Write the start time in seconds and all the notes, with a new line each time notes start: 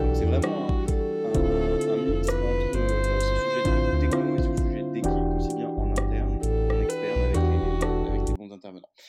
Already playing: B1 E3 D4 F#4 A4
0.00 G4
0.23 E2
0.42 E3 G3 D4 F#4, cross-stick, closed hi-hat
0.69 kick
0.88 A4, kick, closed hi-hat
1.34 D1 D3 C4 E4 F4, kick, closed hi-hat
1.81 closed hi-hat
2.08 F1
2.27 B4, cross-stick, closed hi-hat
2.73 G1 C5, closed hi-hat
2.89 closed hi-hat
3.04 closed hi-hat
3.20 closed hi-hat
3.64 A1 D3 C4 E4 F4, kick, closed hi-hat
3.92 D2
4.10 D3 C4 E4 F4, cross-stick, closed hi-hat
4.38 kick
4.57 kick, closed hi-hat
5.02 E1 E3 D4 F#4 G4, closed hi-hat
5.50 closed hi-hat
5.77 G1
5.96 cross-stick, closed hi-hat
6.43 A1 A4, closed hi-hat
6.70 cross-stick
6.89 B4, closed hi-hat
7.15 B1
7.34 E2 E3 D4 F#4 G4, closed hi-hat
7.62 E1
7.80 E3 D4 F#4 A4, cross-stick, closed hi-hat
8.08 F#1
8.27 A1, closed hi-hat